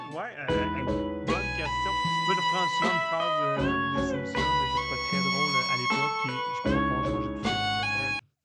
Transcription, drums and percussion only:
0.11 closed hi-hat
0.49 kick, closed hi-hat
0.88 kick, closed hi-hat
1.27 cross-stick, closed hi-hat
1.65 closed hi-hat
2.05 closed hi-hat
2.43 closed hi-hat
2.82 cross-stick, closed hi-hat
3.21 closed hi-hat
3.59 kick, closed hi-hat
3.97 kick, closed hi-hat
4.35 cross-stick, closed hi-hat
4.75 closed hi-hat
5.13 closed hi-hat
5.51 closed hi-hat
5.90 cross-stick, closed hi-hat
6.28 closed hi-hat
6.66 kick, closed hi-hat
7.05 kick, closed hi-hat
7.43 cross-stick, closed hi-hat
7.82 closed hi-hat

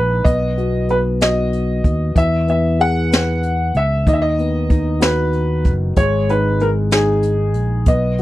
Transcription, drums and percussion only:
0.25 kick, closed hi-hat
0.58 closed hi-hat
0.89 closed hi-hat
1.21 snare, closed hi-hat
1.53 closed hi-hat
1.84 kick, closed hi-hat
2.16 kick, closed hi-hat
2.48 closed hi-hat
2.80 closed hi-hat
3.12 snare, closed hi-hat
3.43 closed hi-hat
3.74 closed hi-hat
4.07 kick, closed hi-hat
4.39 closed hi-hat
4.70 kick, closed hi-hat
5.01 snare, closed hi-hat
5.33 closed hi-hat
5.64 kick, closed hi-hat
5.96 kick, closed hi-hat
6.29 closed hi-hat
6.60 closed hi-hat
6.91 snare, closed hi-hat
7.23 closed hi-hat
7.54 closed hi-hat
7.86 kick, closed hi-hat
8.18 closed hi-hat

